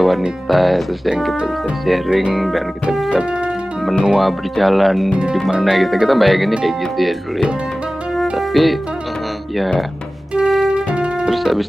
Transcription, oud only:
0.00 0.22 B3 medium
0.26 0.52 C4 medium
1.11 1.39 D4 medium
1.39 1.68 D#4 medium
1.69 2.13 C4 medium
2.13 2.27 B3 medium
2.26 2.66 D#4 medium
2.84 3.12 G4 medium
3.12 3.19 F4 medium
3.20 3.27 F4 medium
3.28 3.34 F4 medium
3.35 3.42 F4 soft
3.43 3.49 F4 medium
3.50 3.57 F4 medium
3.59 3.66 F4 medium
3.71 3.99 D#4 medium
4.00 4.06 C4 medium
4.06 4.13 B3 medium
4.13 4.81 C4 medium
5.14 5.21 C4 medium
5.21 5.28 B3 medium
5.28 5.53 C4 medium
5.53 5.70 D#4 medium
5.71 5.98 F4 medium
6.00 6.20 D#4 medium
6.56 7.10 C4 medium
7.44 7.51 C4 medium
7.52 7.58 D4 medium
7.59 7.82 C4 medium
7.82 8.00 D#4 medium
8.01 8.30 F4 medium
8.30 8.86 G4 medium
8.87 8.99 D#4 medium
9.01 9.41 D#4 medium
10.31 10.37 G4 medium
10.38 10.44 G4 medium
10.45 10.52 G4 medium
10.53 10.61 G4 medium
10.62 10.69 G4 medium
10.70 10.75 G4 medium
10.77 10.84 G4 medium
10.88 10.96 F4 medium
10.97 11.03 F4 medium
11.04 11.10 F4 medium
11.11 11.18 F4 medium
11.19 11.26 F4 medium
11.27 11.31 F4 medium
11.32 11.40 F4 medium
11.45 11.52 D#4 medium

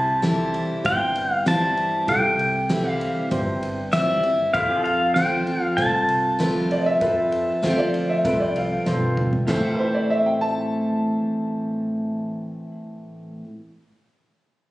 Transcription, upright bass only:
0.00 0.58 C2 loud
0.84 1.81 G1 medium
2.08 3.05 C2 medium
3.31 4.28 G1 medium
4.54 5.51 F2 medium
5.78 6.75 C2 medium
7.01 7.50 F2 medium
7.63 8.15 D2 medium
8.25 8.77 C2 medium
8.86 9.38 B1 medium
9.48 13.40 A1 medium

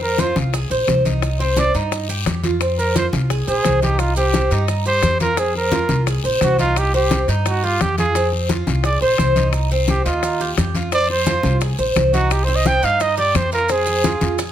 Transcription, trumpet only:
0.02 0.21 A#4 medium
0.20 0.37 C5 medium
1.39 1.60 C5 medium
1.58 1.75 D5 medium
2.78 2.94 A#4 medium
2.97 3.07 C5 medium
3.48 3.80 G#4 medium
3.83 4.01 G4 medium
3.99 4.15 F4 medium
4.16 4.65 G4 medium
4.87 5.19 C5 loud
5.21 5.40 A#4 medium
5.39 5.56 G#4 medium
5.57 6.04 A#4 medium
6.44 6.59 F#4 medium
6.59 6.80 F4 medium
6.78 6.95 G4 medium
6.95 7.27 G4 medium
7.48 7.66 F#4 medium
7.64 7.83 F4 medium
7.81 7.98 G4 medium
7.98 8.30 G#4 medium
8.85 9.01 D5 medium
9.02 9.50 C5 medium
9.89 10.04 G4 medium
10.05 10.54 F4 medium
10.93 11.09 D5 loud
11.10 11.58 C5 medium
12.13 12.33 F#4 medium
12.32 12.46 G4 medium
12.44 12.57 C5 medium
12.55 12.68 D#5 medium
12.67 12.86 G5 loud
12.84 13.03 F5 medium
13.02 13.17 D#5 medium
13.18 13.38 D5 loud
13.36 13.52 C5 medium
13.53 13.73 A#4 loud
13.72 14.40 G#4 medium

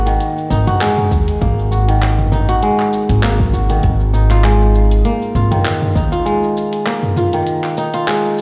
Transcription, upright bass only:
0.00 0.16 G#1 loud
0.51 0.64 G#1 medium
1.11 1.25 D#2 medium
1.42 2.59 G#1 loud
3.09 3.80 G#1 loud
3.84 5.01 G#1 loud
5.35 5.49 G#1 medium
5.96 6.10 D#2 medium

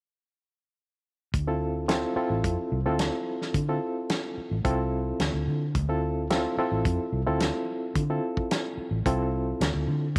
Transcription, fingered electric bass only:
1.34 2.04 D2 medium
2.16 muted fingered electric bass stroke soft
2.30 2.42 A1 medium
2.44 2.56 F2 medium
2.72 2.83 C2 medium
2.86 3.09 D2 medium
3.54 3.77 D3 medium
4.37 muted fingered electric bass stroke soft
4.51 4.63 A1 medium
4.65 5.11 C2 medium
5.20 5.31 D2 medium
5.34 5.45 D2 medium
5.47 5.76 D3 medium
5.75 6.45 D2 medium
6.57 muted fingered electric bass stroke soft
6.72 6.83 A1 medium
6.85 6.97 F2 medium
7.12 7.24 C2 medium
7.27 7.50 D2 medium
7.95 8.19 D3 medium
8.77 muted fingered electric bass stroke soft
8.91 9.03 A1 medium
9.06 9.52 C2 medium
9.61 9.72 D2 medium
9.75 9.86 D2 medium
9.88 10.18 D3 medium

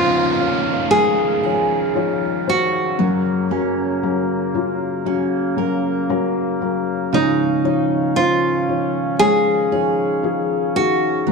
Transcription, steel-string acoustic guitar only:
0.00 2.99 C#3 medium
0.00 3.10 D#4 soft
0.92 2.98 G#3 soft
1.43 3.10 G#4 medium
2.99 7.13 F#3 medium
3.51 5.06 C#4 soft
5.06 7.65 C#4 soft
5.58 7.24 A#4 soft
7.13 11.27 C#3 medium
7.65 11.32 D#4 soft
9.20 11.26 G#3 medium
9.72 11.32 G#4 soft
11.27 11.32 F#3 medium

